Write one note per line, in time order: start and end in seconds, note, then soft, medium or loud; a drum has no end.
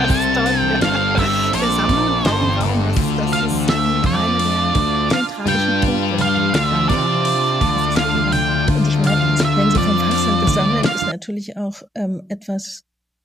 0.00 0.78 C2 medium
0.00 0.80 C3 loud
0.00 2.94 C4 medium
0.00 11.12 D4 medium
0.00 2.94 A4 medium
0.00 0.10 G5 medium
0.09 0.61 A5 loud
0.09 kick loud
0.09 open hi-hat medium
0.09 low conga medium
0.46 open hi-hat soft
0.61 0.78 G5 loud
0.61 high conga medium
0.81 1.49 G1 medium
0.81 1.52 G2 medium
0.81 1.15 F5 medium
0.81 snare loud
0.81 open hi-hat medium
1.17 1.54 E5 medium
1.17 kick medium
1.17 open hi-hat medium
1.17 high conga medium
1.17 low conga medium
1.52 2.21 A#1 medium
1.52 2.23 A#2 medium
1.52 2.26 D5 medium
1.52 open hi-hat medium
1.89 kick medium
1.89 open hi-hat medium
1.89 high conga medium
2.24 2.92 G1 loud
2.24 2.95 G2 loud
2.24 2.57 C5 medium
2.24 snare loud
2.24 open hi-hat medium
2.43 high conga medium
2.60 open hi-hat soft
2.60 low conga medium
2.96 4.00 D2 medium
2.96 4.02 D3 loud
2.96 11.12 F4 medium
2.96 kick loud
2.96 open hi-hat medium
2.96 low conga medium
3.33 3.42 F5 medium
3.33 open hi-hat medium
3.33 low conga medium
3.51 high conga medium
3.68 4.02 E5 medium
3.68 snare loud
3.68 open hi-hat medium
4.04 4.71 F2 medium
4.04 4.75 F3 loud
4.04 5.13 D5 medium
4.04 kick medium
4.04 open hi-hat medium
4.04 high conga medium
4.04 low conga medium
4.39 open hi-hat medium
4.75 5.09 D2 medium
4.75 5.10 D3 loud
4.75 kick medium
4.75 open hi-hat medium
4.75 high conga medium
5.10 5.23 F5 medium
5.10 muted picked electric bass stroke soft
5.10 muted distorted electric guitar stroke medium
5.10 snare loud
5.10 open hi-hat medium
5.46 6.50 G2 medium
5.46 6.53 G3 medium
5.46 5.81 G5 medium
5.46 open hi-hat soft
5.46 low conga medium
5.82 kick loud
5.82 open hi-hat medium
5.82 low conga medium
6.18 6.55 F5 medium
6.18 open hi-hat soft
6.18 low conga medium
6.37 high conga medium
6.53 6.87 D2 medium
6.53 6.89 D3 medium
6.53 6.88 E5 medium
6.53 snare loud
6.53 open hi-hat medium
6.89 7.57 C3 medium
6.89 7.60 C4 loud
6.89 7.96 D5 medium
6.89 kick medium
6.89 open hi-hat medium
6.89 high conga medium
6.89 low conga medium
7.25 open hi-hat medium
7.61 8.65 D2 loud
7.61 8.67 D3 loud
7.61 kick medium
7.61 open hi-hat medium
7.61 high conga medium
7.96 8.30 F5 loud
7.96 snare loud
7.96 open hi-hat medium
8.15 high conga medium
8.32 8.66 G5 medium
8.32 open hi-hat medium
8.32 low conga medium
8.68 9.72 D2 medium
8.68 9.75 D3 loud
8.68 kick loud
8.68 open hi-hat medium
8.68 low conga medium
9.03 9.39 F5 medium
9.03 open hi-hat medium
9.03 low conga medium
9.22 high conga medium
9.39 snare loud
9.39 open hi-hat medium
9.45 9.77 E5 medium
9.75 10.44 F2 medium
9.75 10.47 F3 loud
9.75 10.80 D5 medium
9.75 kick medium
9.75 open hi-hat medium
9.75 high conga medium
9.75 low conga medium
10.11 open hi-hat medium
10.47 10.81 D2 loud
10.47 10.82 D3 loud
10.47 kick medium
10.47 open hi-hat medium
10.47 high conga medium
10.83 11.12 F5 medium
10.83 muted distorted electric guitar stroke medium
10.83 muted picked electric bass stroke soft
10.83 snare loud
10.83 open hi-hat medium
11.02 high conga medium